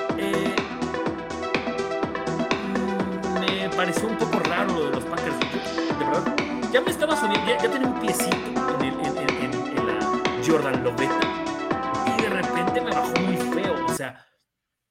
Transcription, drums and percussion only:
0.09 kick, cabasa
0.23 cabasa
0.33 cross-stick, open hi-hat, cabasa
0.46 finger snap, percussion blips, cabasa
0.58 finger snap, kick, cabasa
0.70 cabasa
0.82 open hi-hat, percussion blips, cabasa
0.94 cross-stick, cabasa
1.06 kick, cabasa
1.18 cabasa
1.30 open hi-hat, cabasa
1.42 cabasa
1.54 finger snap, kick, cross-stick, cabasa
1.67 percussion blips, cabasa
1.78 open hi-hat, cabasa
1.91 cabasa
2.03 kick, cabasa
2.15 cross-stick, cabasa
2.27 open hi-hat, cabasa
2.39 percussion blips, cabasa
2.51 finger snap, kick, cabasa
2.63 cabasa
2.75 cross-stick, open hi-hat, percussion blips, cabasa
2.88 cabasa
2.99 kick, cabasa
3.12 cabasa
3.23 open hi-hat, cabasa
3.36 cross-stick, cabasa
3.48 finger snap, kick, cabasa
3.60 cabasa
3.72 open hi-hat, cabasa
3.85 cabasa
3.96 kick, cross-stick, cabasa
4.08 cabasa
4.20 open hi-hat, cabasa
4.33 finger snap, percussion blips, cabasa
4.44 finger snap, kick, cabasa
4.57 cross-stick, cabasa
4.69 open hi-hat, percussion blips, cabasa
4.82 cabasa
4.93 kick, cabasa
5.06 cabasa
5.17 cross-stick, open hi-hat, cabasa
5.31 cabasa
5.41 finger snap, kick, cabasa
5.54 percussion blips, cabasa
5.66 open hi-hat, cabasa
5.78 cross-stick, cabasa
5.90 kick, cabasa
6.03 cabasa
6.14 open hi-hat, cabasa
6.26 cross-stick, percussion blips, cabasa
6.38 finger snap, kick, cabasa
6.51 cabasa
6.62 open hi-hat, percussion blips, cabasa
6.75 cabasa
6.87 kick, cross-stick, cabasa
6.99 cabasa
7.11 open hi-hat, cabasa
7.23 cabasa
7.35 finger snap, kick, cabasa
7.47 cross-stick, cabasa
7.59 open hi-hat, cabasa
7.72 cabasa
7.84 kick, cabasa
7.96 cabasa
8.08 cross-stick, open hi-hat, cabasa
8.20 finger snap, percussion blips, cabasa
8.32 finger snap, kick, cabasa
8.44 cabasa
8.56 open hi-hat, percussion blips, cabasa
8.68 cross-stick, cabasa
8.80 kick, cabasa
8.93 cabasa
9.04 open hi-hat, cabasa
9.17 cabasa
9.29 finger snap, kick, cross-stick, cabasa
9.41 percussion blips, cabasa
9.52 open hi-hat, cabasa
9.65 cabasa
9.77 kick, cabasa
9.89 cross-stick, cabasa
10.01 open hi-hat, cabasa
10.13 percussion blips, cabasa
10.25 finger snap, kick, cabasa
10.38 cabasa
10.49 cross-stick, open hi-hat, percussion blips, cabasa
10.62 cabasa
10.74 kick, cabasa
10.86 cabasa
10.97 open hi-hat, cabasa
11.10 cross-stick, cabasa
11.22 finger snap, kick, cabasa
11.34 cabasa
11.46 open hi-hat, cabasa
11.59 cabasa
11.71 kick, cross-stick, cabasa
11.83 cabasa
11.94 open hi-hat, cabasa
12.07 finger snap, percussion blips, cabasa
12.19 finger snap, kick, cabasa
12.31 cross-stick, cabasa
12.43 open hi-hat, percussion blips, cabasa
12.56 cabasa
12.67 kick, cabasa
12.79 cabasa
12.92 cross-stick, open hi-hat, cabasa
13.04 cabasa
13.15 finger snap, kick, cabasa
13.28 percussion blips, cabasa
13.40 open hi-hat, cabasa
13.52 cross-stick, cabasa
13.63 kick, cabasa
13.77 cabasa
13.88 open hi-hat, cabasa

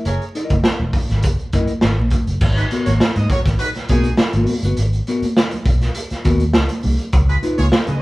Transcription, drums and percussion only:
0.05 closed hi-hat, muted conga
0.21 closed hi-hat
0.35 closed hi-hat
0.50 kick, closed hi-hat, high conga
0.64 snare
0.81 high conga, low conga
0.93 kick, open hi-hat, low conga
1.10 snare, closed hi-hat
1.23 kick, closed hi-hat, muted conga
1.39 closed hi-hat
1.52 kick, closed hi-hat, high conga
1.67 closed hi-hat, high conga
1.81 snare
2.00 high conga
2.10 kick, closed hi-hat, high conga, low conga
2.27 closed hi-hat
2.41 kick, crash, muted conga
2.57 closed hi-hat
2.71 closed hi-hat, muted conga
2.86 closed hi-hat, high conga
3.00 snare
3.16 closed hi-hat, high conga, low conga
3.30 kick, closed hi-hat, low conga
3.46 kick, snare, closed hi-hat
3.59 closed hi-hat
3.75 snare, closed hi-hat
3.88 kick, closed hi-hat, muted conga, high conga
4.04 closed hi-hat, high conga
4.17 snare, muted conga
4.33 closed hi-hat, high conga
4.46 open hi-hat, muted conga, high conga, low conga
4.63 closed hi-hat
4.77 closed hi-hat
4.93 closed hi-hat
5.07 closed hi-hat, muted conga
5.22 closed hi-hat, high conga
5.37 snare
5.51 closed hi-hat, high conga, low conga
5.66 kick, closed hi-hat, low conga
5.81 snare, closed hi-hat
5.95 closed hi-hat, muted conga
6.10 snare, closed hi-hat
6.25 kick, closed hi-hat, high conga
6.40 closed hi-hat, high conga
6.53 snare
6.69 closed hi-hat, high conga
6.83 open hi-hat, muted conga, high conga, low conga
6.99 closed hi-hat
7.12 kick, closed hi-hat, muted conga
7.29 closed hi-hat
7.43 closed hi-hat, muted conga
7.57 closed hi-hat, high conga
7.72 snare
7.87 closed hi-hat, high conga, low conga

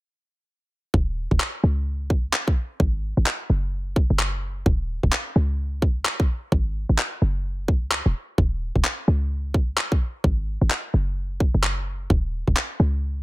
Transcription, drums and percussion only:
0.94 kick
1.31 kick
1.40 clap
2.10 kick
2.33 clap
2.48 kick
2.80 kick
3.26 clap
3.96 kick
4.19 clap
4.66 kick
5.03 kick
5.12 clap
5.82 kick
6.05 clap
6.20 kick
6.52 kick
6.98 clap
7.68 kick
7.92 clap
8.38 kick
8.76 kick
8.85 clap
9.54 kick
9.78 clap
9.92 kick
10.24 kick
10.71 clap
11.40 kick
11.64 clap
12.10 kick
12.48 kick
12.57 clap

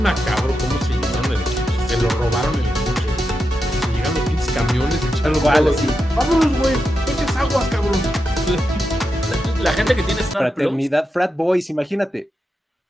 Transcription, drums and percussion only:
0.06 tambourine
0.16 open hi-hat, tambourine
0.27 open hi-hat, tambourine
0.38 kick, clap, closed hi-hat, tambourine
0.49 tambourine
0.60 open hi-hat, tambourine
0.70 closed hi-hat, tambourine
0.81 kick, closed hi-hat, tambourine
0.92 tambourine
1.03 cross-stick, open hi-hat, tambourine
1.14 closed hi-hat, tambourine
1.24 kick, clap, closed hi-hat, tambourine
1.35 cross-stick, tambourine
1.46 cross-stick, open hi-hat, tambourine
1.57 closed hi-hat, tambourine
1.68 kick, closed hi-hat, tambourine
1.78 tambourine
1.89 open hi-hat, tambourine
2.00 closed hi-hat, tambourine
2.11 kick, clap, closed hi-hat, tambourine
2.22 tambourine
2.32 open hi-hat, tambourine
2.43 cross-stick, closed hi-hat, tambourine
2.54 kick, closed hi-hat, tambourine
2.65 tambourine
2.75 open hi-hat, tambourine
2.86 closed hi-hat, tambourine
2.97 kick, clap, closed hi-hat, tambourine
3.08 tambourine
3.18 open hi-hat, tambourine
3.29 cross-stick, closed hi-hat
3.40 kick, closed hi-hat, tambourine
3.51 tambourine
3.62 open hi-hat, tambourine
3.72 open hi-hat, tambourine
3.83 kick, clap, tambourine
3.94 tambourine
4.05 open hi-hat, tambourine
4.16 closed hi-hat, tambourine
4.26 kick, closed hi-hat, tambourine
4.37 tambourine
4.48 cross-stick, open hi-hat, tambourine
4.59 closed hi-hat, tambourine
4.69 kick, clap, closed hi-hat, tambourine
4.80 cross-stick, tambourine
4.91 cross-stick, open hi-hat, tambourine
5.02 closed hi-hat, tambourine
5.13 kick, closed hi-hat, tambourine
5.23 tambourine
5.34 open hi-hat, tambourine
5.45 closed hi-hat, tambourine
5.56 kick, clap, closed hi-hat, tambourine
5.67 tambourine
5.77 open hi-hat, tambourine
5.88 cross-stick, closed hi-hat, tambourine
5.99 kick, closed hi-hat, tambourine
6.10 tambourine
6.21 open hi-hat, tambourine
6.31 closed hi-hat, tambourine
6.42 kick, clap, closed hi-hat, tambourine
6.53 tambourine
6.64 open hi-hat, tambourine
6.75 cross-stick, closed hi-hat, tambourine
6.85 kick, closed hi-hat, tambourine
6.96 tambourine
7.07 open hi-hat, tambourine
7.18 open hi-hat, tambourine
7.29 kick, clap, closed hi-hat, tambourine
7.39 tambourine
7.50 open hi-hat, tambourine
7.61 closed hi-hat, tambourine
7.72 kick, closed hi-hat, tambourine
7.83 tambourine
7.93 cross-stick, open hi-hat, tambourine
8.04 closed hi-hat, tambourine
8.15 kick, clap, closed hi-hat, tambourine
8.26 cross-stick, tambourine
8.37 cross-stick, open hi-hat, tambourine
8.47 closed hi-hat, tambourine
8.58 kick, closed hi-hat, tambourine
8.69 tambourine
8.80 open hi-hat, tambourine
8.90 closed hi-hat, tambourine
9.01 kick, clap, closed hi-hat, tambourine
9.12 tambourine
9.23 open hi-hat, tambourine
9.34 cross-stick, closed hi-hat, tambourine
9.44 kick, closed hi-hat, tambourine
9.55 tambourine
9.66 open hi-hat, tambourine
9.77 closed hi-hat, tambourine
9.88 kick, clap, closed hi-hat, tambourine
9.98 tambourine
10.09 open hi-hat, tambourine
10.20 cross-stick, closed hi-hat, tambourine

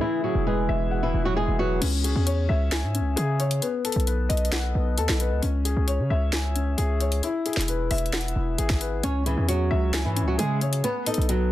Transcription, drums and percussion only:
1.82 closed hi-hat, crash
2.04 closed hi-hat
2.27 closed hi-hat
2.72 snare, closed hi-hat
2.95 closed hi-hat
3.17 closed hi-hat
3.40 closed hi-hat
3.51 closed hi-hat
3.62 closed hi-hat
3.85 closed hi-hat
3.92 closed hi-hat
4.00 closed hi-hat
4.07 closed hi-hat
4.30 closed hi-hat
4.37 closed hi-hat
4.45 closed hi-hat
4.52 snare, closed hi-hat
4.98 closed hi-hat
5.09 snare
5.20 closed hi-hat
5.43 closed hi-hat
5.65 closed hi-hat
5.88 closed hi-hat
6.33 snare, closed hi-hat
6.56 closed hi-hat
6.78 closed hi-hat
7.01 closed hi-hat
7.12 closed hi-hat
7.23 closed hi-hat
7.46 closed hi-hat
7.53 snare, closed hi-hat
7.61 closed hi-hat
7.68 closed hi-hat
7.91 closed hi-hat, open hi-hat
7.98 closed hi-hat
8.06 closed hi-hat
8.13 snare, closed hi-hat
8.21 closed hi-hat
8.28 closed hi-hat
8.58 closed hi-hat
8.70 kick, snare
8.81 closed hi-hat
9.03 closed hi-hat
9.26 closed hi-hat
9.49 closed hi-hat
9.94 snare, closed hi-hat
10.17 closed hi-hat
10.39 closed hi-hat
10.61 closed hi-hat
10.73 closed hi-hat
10.84 closed hi-hat
11.06 closed hi-hat
11.14 closed hi-hat
11.22 closed hi-hat
11.29 closed hi-hat

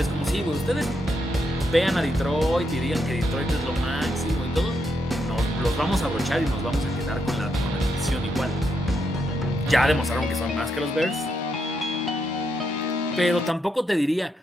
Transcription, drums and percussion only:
0.00 kick, closed hi-hat
0.27 kick, closed hi-hat
0.54 closed hi-hat
0.81 snare, closed hi-hat
1.08 kick, closed hi-hat
1.34 kick, closed hi-hat
1.60 kick, closed hi-hat
1.88 snare, closed hi-hat
2.15 kick, closed hi-hat
2.41 kick, closed hi-hat
2.68 closed hi-hat
2.95 snare, closed hi-hat
3.21 kick, closed hi-hat
3.49 kick, closed hi-hat
3.75 kick, closed hi-hat
4.01 snare, closed hi-hat
4.29 kick, closed hi-hat
4.55 kick, closed hi-hat
4.70 snare
4.84 closed hi-hat
5.10 snare, closed hi-hat
5.38 kick, closed hi-hat
5.65 kick, closed hi-hat
5.93 kick, closed hi-hat
6.19 snare, closed hi-hat
6.46 kick, closed hi-hat
6.73 kick, closed hi-hat
6.87 snare
7.00 closed hi-hat
7.27 snare, closed hi-hat
7.54 kick, closed hi-hat
7.81 kick, closed hi-hat
8.08 kick, closed hi-hat
8.35 snare, closed hi-hat
8.62 kick, closed hi-hat
8.88 kick, snare
9.14 high tom
9.28 high tom
9.41 mid tom
9.68 floor tom
9.82 floor tom

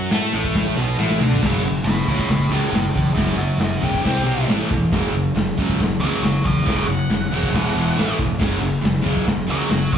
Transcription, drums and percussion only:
0.11 snare, open hi-hat
0.45 kick
0.55 kick, snare, open hi-hat
1.00 snare
1.11 high tom
1.21 mid tom
1.33 floor tom
1.43 kick, snare, crash
1.87 snare, open hi-hat
2.08 kick
2.19 kick
2.30 kick, snare, open hi-hat
2.75 snare, open hi-hat
2.96 kick
3.17 kick, snare, open hi-hat
3.60 snare, open hi-hat
3.83 kick
3.94 kick
4.05 kick, snare, open hi-hat
4.50 snare, open hi-hat
4.71 kick
4.92 kick, snare, open hi-hat
5.37 snare, open hi-hat
5.58 kick
5.70 kick
5.81 kick, snare, open hi-hat
6.24 snare, open hi-hat
6.45 kick
6.67 kick, snare, open hi-hat
7.11 snare, open hi-hat
7.43 kick
7.54 kick, snare, open hi-hat
7.99 snare, open hi-hat
8.19 kick
8.41 kick, snare, crash
8.85 snare, open hi-hat
9.06 kick
9.17 kick
9.27 kick, snare, open hi-hat
9.71 snare, open hi-hat
9.93 kick

